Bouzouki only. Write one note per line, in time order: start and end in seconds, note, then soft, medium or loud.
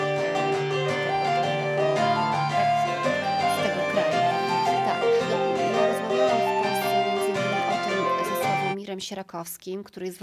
0.00 0.17 D3 soft
0.00 0.17 D4 soft
0.00 0.17 G4 medium
0.16 0.35 A#2 medium
0.16 0.35 D3 medium
0.16 0.34 D4 medium
0.16 0.34 G4 medium
0.35 0.51 A#2 medium
0.35 0.52 D3 medium
0.35 0.53 D4 medium
0.35 0.53 G4 medium
0.52 0.71 A#2 medium
0.52 0.72 D3 medium
0.52 0.71 D4 medium
0.52 0.69 G4 medium
0.71 0.88 D3 soft
0.71 0.89 D4 medium
0.71 0.89 G4 medium
0.88 1.23 A#2 medium
0.88 1.25 D3 medium
0.88 1.26 D4 medium
0.88 1.26 G4 medium
1.24 1.43 A#2 medium
1.24 1.43 D3 medium
1.24 1.42 D4 medium
1.24 1.42 G4 medium
1.43 1.80 A#2 medium
1.43 1.81 D3 medium
1.43 1.79 D4 medium
1.43 1.76 G4 medium
1.77 1.95 D3 soft
1.77 1.97 D4 soft
1.77 1.96 G4 medium
1.96 2.31 A2 medium
1.96 2.32 D3 medium
1.96 2.33 A3 medium
1.96 2.33 F4 medium
2.32 2.50 A2 soft
2.32 2.50 D3 medium
2.32 2.49 A3 medium
2.32 2.48 F4 medium
2.49 2.87 A2 medium
2.49 2.87 D3 medium
2.49 2.86 A3 medium
2.49 2.84 F4 medium
2.85 3.03 D3 soft
2.85 3.04 A3 soft
2.85 3.04 F4 medium
3.03 3.38 G2 medium
3.03 3.39 D#3 medium
3.03 3.41 C4 medium
3.03 3.41 D4 medium
3.39 3.58 G2 medium
3.39 3.57 D#3 medium
3.39 3.56 C4 medium
3.39 3.56 D4 medium
3.57 3.95 G2 medium
3.57 3.94 D#3 medium
3.57 3.94 C4 medium
3.57 3.92 D4 medium
3.93 4.12 D#3 soft
3.93 4.12 C4 soft
3.93 4.12 D4 medium
4.11 4.46 C3 medium
4.11 4.47 F3 medium
4.11 4.48 A3 medium
4.11 4.50 G4 medium
4.47 4.66 C3 medium
4.47 4.65 F3 medium
4.47 4.65 A3 medium
4.47 4.64 G4 medium
4.65 5.03 C3 medium
4.65 5.02 F3 medium
4.65 5.02 A3 medium
4.65 5.01 G4 medium
5.01 5.19 F3 soft
5.01 5.20 A3 soft
5.01 5.20 G4 soft
5.19 5.54 C3 medium
5.19 5.55 F3 medium
5.19 5.56 A3 medium
5.19 5.57 G4 medium
5.55 5.73 C3 medium
5.55 5.74 F3 medium
5.55 5.73 A3 medium
5.55 5.72 G4 medium
5.74 6.11 C3 medium
5.74 6.10 F3 medium
5.74 6.10 A3 medium
5.74 6.08 G4 medium
6.10 6.28 F3 soft
6.10 6.28 A3 soft
6.10 6.28 G4 soft
6.27 6.61 C3 medium
6.27 6.62 G3 medium
6.27 6.63 D#4 medium
6.27 6.64 G4 medium
6.63 6.81 C3 medium
6.63 6.81 G3 medium
6.63 6.81 D#4 medium
6.63 6.80 G4 medium
6.81 7.18 C3 soft
6.81 7.18 G3 medium
6.81 7.17 D#4 medium
6.81 7.15 G4 medium
7.16 7.35 G3 soft
7.16 7.36 D#4 soft
7.16 7.35 G4 soft
7.34 7.69 C3 medium
7.34 7.71 F3 medium
7.34 7.71 A3 medium
7.34 7.72 F4 medium
7.70 7.89 C3 medium
7.70 7.89 F3 medium
7.70 7.89 A3 medium
7.70 7.88 F4 medium
7.89 8.26 C3 medium
7.89 8.26 F3 medium
7.89 8.25 A3 medium
7.89 8.23 F4 medium
8.24 8.42 F3 soft
8.24 8.43 A3 soft
8.24 8.43 F4 soft
8.42 8.75 A#2 medium
8.42 8.75 D3 medium
8.42 8.75 D4 medium
8.42 8.75 G4 medium